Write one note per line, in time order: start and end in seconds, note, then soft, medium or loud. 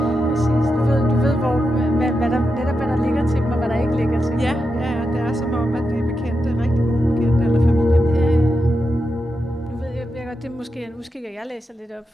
0.00 5.81 D#2 medium
0.00 5.81 A#2 medium
0.00 5.83 A#3 medium
0.00 5.84 D#4 medium
0.00 5.82 G#4 medium
0.00 5.84 D#5 medium
5.82 9.34 D#2 medium
5.82 9.35 A#2 medium
5.82 9.36 A#3 medium
6.00 9.52 D#4 medium
6.15 9.67 A#4 medium